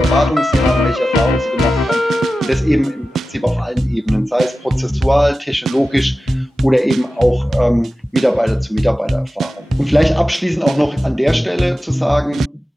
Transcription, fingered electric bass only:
X:1
M:4/4
L:1/16
Q:"Swing 16ths" 1/4=96
K:Cmix
V:1 name="Fingered electric bass" clef=bass
C,,2 z C,, C,,2 z C,,2 z C,,2 z4 | C,,2 z4 B,,, z C,, z C, z3 C, _D,, | C,,2 z4 C,, z C, z C, z3 C,, _D,, | C,,2 z4 C,, z C,, z C, z3 C, _D,, |
C,,2 z4 C,, z B,, z C, z C, C,, z _D,, |]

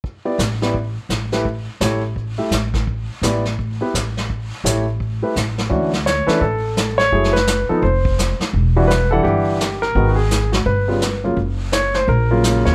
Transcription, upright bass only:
X:1
M:4/4
L:1/8
Q:"Swing" 1/4=170
K:Glyd
V:1 name="Upright bass" clef=bass
z2 A,,,3 z A,,,2- | A,,, z A,,,3 z A,,,2- | A,,, z A,,,3 z A,,,2- | A,,, z A,,,3 z A,,,2 |
D,,3 z A,,,4 | F,,,3 z =F,,,3 z | E,,,4 G,,,4 | ^G,,,4 =G,,,4 |
F,,,4 ^A,,,3 _E,, |]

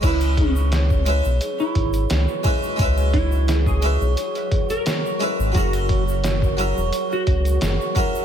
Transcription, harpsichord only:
X:1
M:4/4
L:1/16
Q:"Swing 16ths" 1/4=87
K:F#mix
V:1 name="Harpsichord"
[G,CEB]6 [G,CEB] z6 z [G,CEB]2 | [G,CEB]6 [G,CEB] z6 z [G,CEB]2 | [F,CEA]6 [F,CEA] z6 z [F,CEA]2 |]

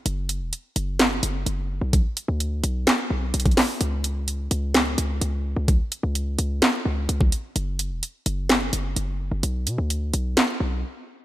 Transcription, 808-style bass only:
X:1
M:4/4
L:1/16
Q:1/4=128
K:Bdor
V:1 name="808-style bass" clef=bass
F,,,3 E,,, z2 F,,,4 F,,,2 F,,,3 B,,,- | B,,, z2 D,,3 B,,,2 z2 B,,,2 B,,,2 z2 | C,,6 C,,4 C,,2 C,,3 C,,- | C,, z2 C,,3 C,,2 z2 C,,2 C,,2 z2 |
F,,,3 E,,, z2 F,,,4 F,,,2 F,,,3 F,,, | B,,,2 B,, D,,3 B,,,2 z2 B,,,2 z4 |]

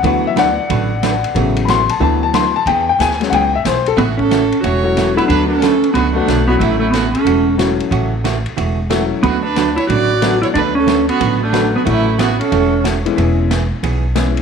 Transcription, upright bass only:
X:1
M:4/4
L:1/8
Q:"Swing" 1/4=183
K:A
V:1 name="Upright bass" clef=bass
D,,4 A,,,4 | A,,,4 D,,4 | E,,2 D,,2 C,,2 B,,,2 | A,,,4 E,,,4 |
D,,4 C,,2 B,,,2 | A,,,4 E,,,4 | A,,,4 E,,,4 | D,,4 A,,,4 |
D,,4 A,,,4 | A,,,4 E,,,4 | E,,,4 B,,,4 |]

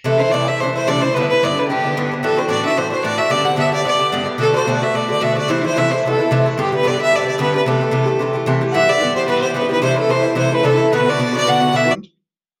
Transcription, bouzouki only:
X:1
M:4/4
L:1/8
Q:"Swing" 1/4=221
K:Ador
V:1 name="Bouzouki"
[C,E,A,E] [E,A,E] [C,E,A,E] [E,A,E] [C,E,A,E] [E,A,E] [C,E,A,E] [E,A,E] | [G,,D,B,E] [D,B,E] [G,,D,B,E] [D,B,E] [G,,D,B,E] [D,B,E] [G,,D,B,E] [D,B,E] | [A,,E,DF] [E,DF] [A,,E,DF] [E,DF] [A,,E,DF] [E,DF] [A,,E,DF] [E,DF] | [G,,D,B,G] [D,B,G] [G,,D,B,G] [D,B,G] [G,,D,B,G] [D,B,G] [G,,D,B,G] [D,B,G] |
[B,,D,A,F] [D,A,F] [B,,D,A,F] [D,A,F] [B,,D,A,F] [D,A,F] [B,,D,A,F] [D,A,F] | [C,E,A,E] [E,A,E] [C,E,A,E] [E,A,E] [C,E,A,E] [E,A,E] [C,E,A,E] [E,A,E] | [G,,D,B,G] [D,B,G] [G,,D,B,G] [D,B,G] [G,,D,B,G] [D,B,G] [G,,D,B,G] [D,B,G] | [C,E,A,G] [E,A,G] [C,E,A,G] [E,A,G] [C,E,A,G] [E,A,G] [C,E,A,G] [E,A,G] |
[G,,E,B,G] [E,B,G] [G,,E,B,G] [E,B,G] [G,,E,B,G] [E,B,G] [G,,E,B,G] [E,B,G] | [C,E,A,E] [E,A,E] [C,E,A,E] [E,A,E] [C,E,A,E] [E,A,E] [C,E,A,E] [E,A,E] | [B,,D,B,F] [D,B,F] [B,,D,B,F] [D,B,F] [B,,D,B,F] [D,B,F] [B,,D,B,F] [D,B,F] |]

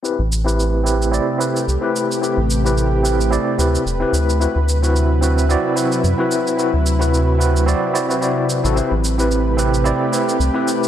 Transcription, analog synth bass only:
X:1
M:4/4
L:1/16
Q:"Swing 16ths" 1/4=110
K:Ador
V:1 name="Analog synth bass" clef=bass
z A,,,6- A,,, z4 C,, z3 | z A,,,6- A,,, z2 D,, z E,,, z D,,2 | z D,,6- D,, z4 F,, z3 | z D,,6- D,, z6 z A,,, |
z A,,,6- A,,, z4 C,, z3 |]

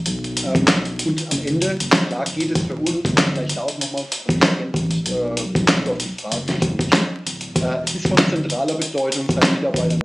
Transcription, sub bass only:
X:1
M:4/4
L:1/16
Q:"Swing 16ths" 1/4=96
K:Em
V:1 name="Sub bass" clef=bass
B,,,3 B,,,4 z F,,,3 F,,, z2 D,,,2 | E,,,3 G,,,4 z4 E,,, z2 A,,,2 | B,,,3 B,,,4 z F,,,3 F,,, z2 D,,,2 | E,,,3 G,,,4 z4 E,,, z2 A,,,2 |]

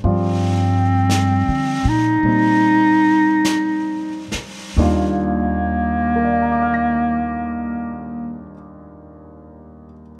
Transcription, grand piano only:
X:1
M:4/4
L:1/8
Q:"Swing" 1/4=44
K:Eb
V:1 name="Grand piano"
z8 | z2 [Bdfbd'f'b']6 |]
V:2 name="Grand piano"
[F,G,Fd]4 [G,CE]4 | [E,,E,G,DF]8 |]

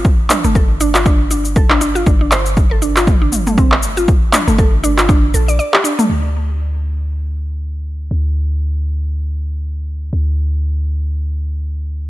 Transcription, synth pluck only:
X:1
M:4/4
L:1/16
Q:"Swing 16ths" 1/4=119
K:Gdor
V:1 name="Synth pluck"
z2 D A, A z D F D z D z A D D F | D D c z2 A D F z D z A, C z2 F | z2 D A, A z D F D z A d d G D A, | z16 |
z16 | z16 |]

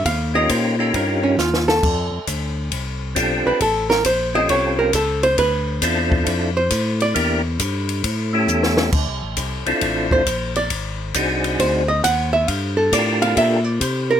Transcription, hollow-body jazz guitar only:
X:1
M:4/4
L:1/8
Q:"Swing" 1/4=135
K:Am
V:1 name="Hollow-body jazz guitar"
f _e c A _B _D F A- | A4 z3 B | A _B ^B _e ^c _B A ^B | B2 z3 c2 d- |
d z6 z | [K:Dm] z4 z c2 d- | d z3 ^B ^d ^f e | f A d f e d c B |]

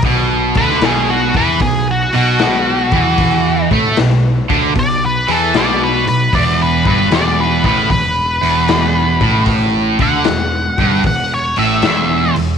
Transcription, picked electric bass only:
X:1
M:4/4
L:1/8
Q:"Swing" 1/4=76
K:E
V:1 name="Picked electric bass" clef=bass
B,,, =D,, B,,, E,, B,,, B,,,2 E,,- | E,, A,, B,,, =D,, B,,, E,, B,,, B,,, | E,,, =G,,, E,,, A,,, E,,, E,,,2 A,,,- | A,,, =D,, E,,, =G,,, E,,, A,,, E,,, E,,, |]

